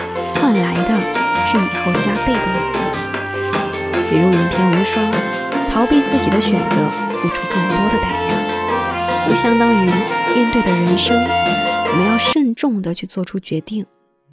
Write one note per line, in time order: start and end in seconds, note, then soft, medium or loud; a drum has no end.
0.00 0.31 F2 medium
0.00 0.14 A4 medium
0.00 0.24 A4 medium
0.15 0.35 G3 soft
0.15 0.35 C4 soft
0.15 0.35 F4 soft
0.15 0.54 C5 medium
0.15 high bongo soft
0.34 1.29 A#1 medium
0.34 0.74 F3 medium
0.34 0.75 G3 medium
0.34 0.75 C4 medium
0.34 0.75 F4 medium
0.34 high bongo medium
0.34 low bongo medium
0.34 high timbale loud
0.34 low timbale medium
0.34 short guiro medium
0.55 0.74 A#4 medium
0.55 short guiro medium
0.75 0.94 F3 medium
0.75 0.95 A#3 medium
0.75 0.95 D4 medium
0.75 0.95 F4 medium
0.75 0.98 F4 medium
0.75 0.94 F4 medium
0.75 high bongo medium
0.75 high timbale medium
0.75 long guiro medium
0.95 1.15 A#3 soft
0.95 1.15 D4 soft
0.95 1.14 F4 soft
0.95 1.14 A4 medium
0.95 1.33 A#4 medium
1.14 1.34 F3 medium
1.14 1.34 A#3 medium
1.14 1.34 D4 medium
1.14 1.34 F4 medium
1.14 1.58 A#4 loud
1.14 high bongo medium
1.14 high timbale medium
1.14 short guiro medium
1.34 1.90 F2 medium
1.34 1.54 A#3 soft
1.34 1.54 D4 soft
1.34 1.54 F4 soft
1.34 1.54 D5 medium
1.34 high timbale medium
1.34 short guiro medium
1.54 1.95 D5 loud
1.54 1.94 F5 medium
1.54 muted steel-string acoustic guitar stroke medium
1.54 high bongo medium
1.54 long guiro medium
1.74 1.92 A#3 soft
1.74 1.93 D4 soft
1.74 1.93 F4 medium
1.74 high timbale medium
1.93 2.88 C2 medium
1.93 2.33 F3 medium
1.93 2.33 A#3 medium
1.93 2.33 D4 medium
1.93 2.34 F4 medium
1.93 2.14 A#4 medium
1.93 2.13 C5 loud
1.93 high bongo medium
1.93 low bongo medium
1.93 low timbale medium
1.93 short guiro medium
2.14 2.76 A#4 loud
2.14 2.53 D#5 medium
2.14 short guiro medium
2.33 2.53 C3 medium
2.33 2.53 D#3 medium
2.33 2.54 G3 medium
2.33 2.53 C4 medium
2.33 2.53 G4 medium
2.33 high bongo medium
2.33 high timbale medium
2.33 long guiro medium
2.54 2.73 G3 soft
2.54 2.73 C4 soft
2.54 2.73 G4 soft
2.54 2.93 C5 medium
2.54 high bongo soft
2.54 high timbale medium
2.73 2.93 C3 medium
2.73 2.93 D#3 medium
2.73 2.93 G3 medium
2.73 2.94 C4 medium
2.73 2.92 G4 medium
2.73 2.95 A4 medium
2.73 high bongo medium
2.73 high timbale medium
2.73 short guiro medium
2.93 3.49 G2 medium
2.93 3.13 G3 soft
2.93 3.13 C4 soft
2.93 3.13 G4 soft
2.93 3.32 G4 medium
2.93 3.73 G4 medium
2.93 high bongo soft
2.93 short guiro medium
3.13 muted steel-string acoustic guitar stroke medium
3.13 high bongo medium
3.13 high timbale medium
3.13 long guiro medium
3.33 3.53 G3 soft
3.33 3.53 C4 soft
3.33 3.52 G4 medium
3.33 3.72 C5 medium
3.33 high bongo soft
3.53 4.46 F2 medium
3.53 3.91 C3 medium
3.53 3.93 D#3 medium
3.53 3.93 G3 medium
3.53 3.93 C4 medium
3.53 3.93 G4 medium
3.53 high bongo medium
3.53 low bongo medium
3.53 high timbale loud
3.53 short guiro medium
3.73 3.92 A4 medium
3.73 short guiro medium
3.92 4.12 C3 medium
3.92 4.12 F3 medium
3.92 4.12 A3 medium
3.92 4.13 C4 medium
3.92 4.12 F4 medium
3.92 4.31 A4 medium
3.92 high bongo medium
3.92 high timbale medium
3.92 long guiro medium
4.13 4.33 A3 soft
4.13 4.33 C4 soft
4.13 4.32 F4 soft
4.13 4.52 A4 medium
4.32 4.52 C3 medium
4.32 4.52 F3 medium
4.32 4.53 A3 medium
4.32 4.53 C4 medium
4.32 4.51 F4 medium
4.32 4.54 C5 loud
4.32 high bongo medium
4.32 high timbale medium
4.32 short guiro medium
4.52 5.08 F2 medium
4.52 4.73 A3 soft
4.52 4.72 C4 soft
4.52 4.72 F4 medium
4.52 4.73 A#4 medium
4.52 4.72 C5 medium
4.52 high timbale medium
4.52 short guiro medium
4.72 5.13 A4 loud
4.72 5.11 F5 medium
4.72 muted steel-string acoustic guitar stroke medium
4.72 high bongo medium
4.72 long guiro medium
4.92 5.13 A3 soft
4.92 5.12 C4 soft
4.92 5.11 F4 medium
4.92 high timbale loud
5.12 6.06 A#1 medium
5.12 5.51 C3 medium
5.12 5.51 F3 medium
5.12 5.51 A3 medium
5.12 5.52 C4 medium
5.12 5.52 F4 medium
5.12 5.31 A4 medium
5.12 5.52 C5 medium
5.12 high bongo medium
5.12 low bongo medium
5.12 low timbale medium
5.12 short guiro medium
5.32 5.71 F5 medium
5.32 short guiro medium
5.52 5.71 F3 medium
5.52 5.71 A3 medium
5.52 5.72 D4 medium
5.52 5.71 F4 medium
5.52 5.70 A#4 medium
5.52 high bongo medium
5.52 high timbale medium
5.52 long guiro medium
5.66 high timbale medium
5.72 5.91 A3 soft
5.72 6.10 A#3 medium
5.72 5.92 D4 soft
5.72 5.91 F4 soft
5.72 6.48 A4 medium
5.72 high bongo soft
5.91 6.10 F3 medium
5.91 6.11 A3 medium
5.91 6.10 D4 medium
5.91 6.10 F4 medium
5.91 high bongo medium
5.91 high timbale medium
5.91 short guiro medium
6.06 low timbale medium
6.11 6.67 F2 medium
6.11 6.30 A3 soft
6.11 6.31 D4 soft
6.11 6.30 F4 soft
6.11 6.50 A4 medium
6.11 high bongo soft
6.11 short guiro medium
6.19 low timbale medium
6.31 muted steel-string acoustic guitar stroke medium
6.31 high bongo medium
6.31 low timbale medium
6.31 long guiro medium
6.45 low timbale medium
6.51 6.71 A3 soft
6.51 6.71 D4 soft
6.51 6.70 F4 soft
6.51 6.89 A#4 medium
6.51 7.08 A#4 medium
6.51 high bongo soft
6.58 low timbale medium
6.71 7.64 A#1 medium
6.71 7.08 F3 medium
6.71 7.10 D4 medium
6.71 7.10 F4 medium
6.71 high bongo medium
6.71 low bongo medium
6.71 low timbale loud
6.71 short guiro medium
6.91 7.10 A4 medium
6.91 short guiro medium
6.98 low timbale medium
7.09 7.29 F3 medium
7.09 7.29 A3 medium
7.09 7.30 D4 medium
7.09 7.49 F4 medium
7.09 7.28 F4 medium
7.09 7.33 D5 loud
7.09 cowbell loud
7.09 long guiro medium
7.29 7.49 A3 soft
7.29 7.50 D4 soft
7.29 7.49 F4 soft
7.29 7.73 C5 loud
7.29 low agogo medium
7.50 7.69 F3 medium
7.50 7.69 A3 medium
7.50 7.69 D4 medium
7.50 7.68 F4 medium
7.50 7.69 A#4 medium
7.50 cowbell medium
7.50 low timbale medium
7.50 low agogo loud
7.50 short guiro medium
7.69 8.25 F2 medium
7.69 7.89 A3 soft
7.69 7.89 D4 soft
7.69 7.88 F4 soft
7.69 8.08 F4 medium
7.69 8.10 A#4 loud
7.69 cowbell medium
7.69 short guiro medium
7.89 muted steel-string acoustic guitar stroke medium
7.89 cowbell loud
7.89 low agogo medium
7.89 long guiro medium
8.09 8.29 A3 soft
8.09 8.29 D4 medium
8.09 8.29 F4 medium
8.09 8.47 A4 medium
8.09 8.72 A4 medium
8.09 low agogo loud
8.29 9.22 F2 medium
8.29 8.68 F3 medium
8.29 8.69 A3 medium
8.29 8.69 D4 medium
8.29 8.69 F4 medium
8.29 cowbell medium
8.29 low timbale medium
8.29 short guiro medium
8.49 8.87 C5 medium
8.49 cowbell medium
8.49 low agogo medium
8.49 short guiro medium
8.68 8.88 D#3 medium
8.68 8.88 A#3 medium
8.68 8.88 C4 medium
8.68 8.87 F4 medium
8.68 8.93 G4 medium
8.68 cowbell loud
8.68 low agogo loud
8.68 long guiro medium
8.88 9.08 A#3 soft
8.88 9.08 C4 soft
8.88 9.07 F4 soft
8.88 9.29 F4 loud
8.88 9.07 F5 medium
9.08 9.27 D#3 medium
9.08 9.28 A#3 medium
9.08 9.28 C4 medium
9.08 9.27 F4 medium
9.08 9.27 C5 medium
9.08 cowbell medium
9.08 low timbale medium
9.08 low agogo loud
9.08 short guiro medium
9.28 9.83 C2 medium
9.28 9.48 A#3 soft
9.28 9.48 C4 soft
9.28 9.47 F4 soft
9.28 9.67 F4 medium
9.28 9.84 A#4 loud
9.28 cowbell medium
9.28 short guiro medium
9.47 muted steel-string acoustic guitar stroke medium
9.47 cowbell loud
9.47 low agogo medium
9.47 long guiro medium
9.68 9.88 A#3 soft
9.68 9.87 C4 soft
9.68 9.87 F4 medium
9.68 10.06 A#4 medium
9.87 10.80 A#1 medium
9.87 10.27 D#3 medium
9.87 10.27 A#3 medium
9.87 10.27 C4 medium
9.87 10.28 F4 medium
9.87 10.07 A4 loud
9.87 cowbell medium
9.87 low timbale medium
9.87 low agogo loud
9.87 short guiro medium
10.07 10.77 A#4 loud
10.07 10.26 F5 medium
10.07 short guiro medium
10.27 10.46 F3 medium
10.27 10.47 A3 medium
10.27 10.47 D4 medium
10.27 10.65 F4 medium
10.27 10.47 F4 medium
10.27 cowbell loud
10.27 long guiro medium
10.47 10.67 A3 soft
10.47 10.67 D4 soft
10.47 10.66 F4 soft
10.47 low agogo medium
10.66 10.86 F3 medium
10.66 10.87 A3 medium
10.66 10.87 D4 medium
10.66 10.86 F4 medium
10.66 10.86 A#4 medium
10.66 cowbell medium
10.66 low timbale medium
10.66 low agogo loud
10.66 short guiro medium
10.86 11.42 F2 medium
10.86 11.06 A3 soft
10.86 11.06 D4 soft
10.86 11.25 F4 medium
10.86 11.06 F4 soft
10.86 cowbell medium
10.86 short guiro medium
11.06 11.26 F5 loud
11.06 muted steel-string acoustic guitar stroke medium
11.06 cowbell loud
11.06 low agogo medium
11.06 long guiro medium
11.26 11.45 A3 soft
11.26 11.46 D4 soft
11.26 11.45 F4 medium
11.26 11.64 A4 medium
11.26 11.89 F5 loud
11.26 low agogo loud
11.45 12.33 F2 medium
11.45 11.84 F3 medium
11.45 11.85 A3 medium
11.45 11.85 D4 medium
11.45 11.85 F4 medium
11.45 cowbell medium
11.45 low timbale medium
11.45 short guiro medium
11.65 12.04 C5 medium
11.65 cowbell medium
11.65 low agogo medium
11.65 short guiro medium
11.85 12.04 D#3 medium
11.85 12.05 A#3 medium
11.85 12.05 C4 medium
11.85 12.04 F4 medium
11.85 12.33 D5 loud
11.85 cowbell loud
11.85 low agogo loud
11.85 long guiro medium
12.05 12.25 A#3 soft
12.05 12.25 C4 soft
12.05 12.24 F4 soft
12.05 12.24 F5 medium
12.25 12.33 D#3 medium
12.25 12.33 A#3 medium
12.25 12.33 C4 medium
12.25 12.33 F4 medium
12.25 12.33 C5 medium
12.25 cowbell medium
12.25 low timbale medium
12.25 low agogo medium
12.25 short guiro medium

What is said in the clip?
换来的是以后加倍的努力。比如影片《无双》，逃避自己的选择，付出更多的代价，就相当于面对的人生，我们要慎重的去做出决定，